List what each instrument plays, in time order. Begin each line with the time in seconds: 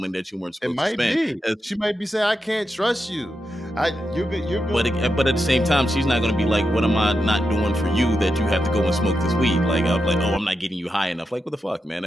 1.97 sub bass D#2, synth drone C3 G3, ambient pad F3
2.21 ambient pad C5
2.34 ambient pad A#3
2.42 ambient pad G4
2.74 ambient pad D#4